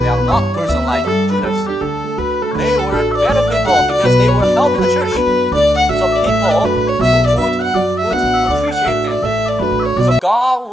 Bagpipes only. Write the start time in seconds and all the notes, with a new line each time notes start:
Already playing: B4
0.14 C#5
0.18 B4
0.28 C#5 E5
0.54 D5
0.68 E5
0.88 E5 F#5
1.08 A4
1.30 B4
1.44 A4
1.67 G4
1.82 A4
2.18 B4
2.42 A4
2.51 B4 C#5
2.78 A4
2.90 B4
2.94 A4
3.11 D5 E5
3.25 E5
3.29 D5
3.48 E5 F#5
3.66 F#5
3.90 D5
4.05 B4
4.41 D5
4.63 B4
4.75 B4 C#5
5.00 A4
5.12 B4 C#5
5.52 D5
5.77 F#5
5.89 E5
6.12 D5
6.26 E5
6.45 D5 F#5
6.65 B4
6.87 C#5
7.01 E5
7.25 D5
7.38 E5
7.59 F#5
7.74 D5
7.97 E5
8.11 F#5
8.33 E5
8.47 D5
8.68 F#5 A5
8.85 E5
9.08 D5
9.23 E5
9.46 D5
9.59 B4
9.80 C#5 E5
9.97 D5
10.08 E5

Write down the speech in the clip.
they are not person like Judas. They were better people because they were helping the church. So people who would, would appreciate them. So God